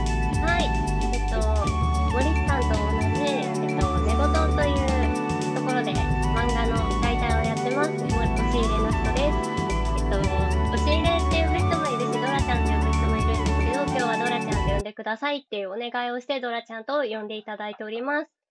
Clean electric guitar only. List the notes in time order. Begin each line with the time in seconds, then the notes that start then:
Already playing: D3 G3 A3 B3 F#4
0.29 D3 G3 A3
0.35 B3 F#4
1.00 D3 G3 A3 B3 F#4
1.64 D3 F#3 A3
1.70 C#4 F#4
2.44 D3 F#3 A3
2.50 C#4 F#4
3.77 D3 F#3 A3
3.83 C#4 F#4
4.58 D3 F#3 A3
4.64 C#4 F#4
5.92 D3 G3 A3
5.97 B3 F#4
6.72 D3 G3
6.76 A3 B3 F#4
8.05 D3 G3
8.09 A3 B3 F#4
8.85 D3 G3 A3
8.90 B3 F#4
9.55 D3 G3 A3 B3 F#4
10.19 D3 F#3 A3
10.25 C#4 F#4
11.00 D3 F#3 A3
11.06 C#4 F#4
12.34 D3 F#3
12.38 A3 C#4 F#4
13.15 D3 F#3 A3
13.20 C#4 F#4
14.49 D3 G3 A3
14.54 B3 F#4